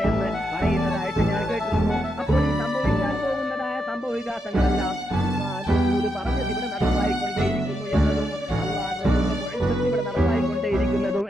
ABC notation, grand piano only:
X:1
M:4/4
L:1/8
Q:1/4=107
K:D
V:1 name="Grand piano" clef=bass
[A,,,A,,E,A,CG] z [E,,,E,,E,A,CG] z [A,,,A,,E,A,CG] z [E,,,E,,E,A,CG] z | [D,,D,F,A,DA] z [A,,,A,,F,A,DA] z4 z | [K:Bm] [B,,,B,,D,B,CF] z [F,,,F,,D,B,CF] z [E,,E,G,B,G] z [B,,,B,,E,G,B,G] z | [B,,,B,,D,A,B,F] z [F,,,F,,D,A,B,F] z [D,,D,A,CF] z [A,,,A,,D,A,CF] z |
[B,,,B,,D,F,B,F] z [F,,,F,,D,F,B,F] z [E,,E,G,B,G] z [B,,,B,,E,G,B,G] z |]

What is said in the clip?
എന്ന് പറയുന്നതായിട്ട് ഞാൻ കേട്ടിരുന്നു. അപ്പോൾ ഈ സംഭവിക്കാൻ പോകുന്നതായ സംഭവ വികാസങ്ങളെല്ലാം അള്ളാൻ റസൂൽ പറഞ്ഞത് ഇവിടെ നടപ്പായിക്കൊണ്ടേയിരിക്കുന്നു എന്നതും അള്ളാൻ റസൂലിന്റെ മുഴുവത്ത് ഇവിടെ നടപ്പായിക്കൊണ്ടേയിരിക്കുന്നതും